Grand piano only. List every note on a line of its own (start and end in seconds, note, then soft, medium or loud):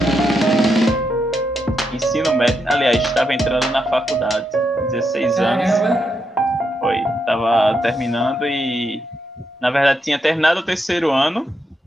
0.00 0.16 D#5 medium
0.19 0.39 F5 medium
0.41 0.85 D#5 medium
0.87 1.07 C5 loud
1.10 1.30 A#4 medium
1.33 1.53 C5 medium
1.56 1.99 C5 medium
2.02 2.22 C#5 medium
2.26 2.45 D#5 medium
2.70 2.90 F5 loud
2.93 3.13 D#5 medium
3.17 3.37 F5 medium
3.39 3.82 D#5 medium
3.86 4.05 F5 medium
4.08 4.51 D#5 medium
4.54 4.74 C#5 loud
4.77 4.97 C5 medium
5.00 5.20 C#5 medium
5.23 5.66 C#5 medium
5.68 5.88 D#5 medium
5.92 6.11 F5 medium
6.37 6.57 G5 loud
6.60 6.80 F5 medium
6.83 7.03 G5 medium
7.05 7.48 F5 medium
7.52 7.71 G5 medium
7.74 8.17 F5 medium
8.20 9.54 F5 medium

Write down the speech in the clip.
o ensino médio. Aliás, estava entrando na faculdade. 16 Caramba. anos. Foi, estava terminando e, na verdade, tinha terminado o terceiro ano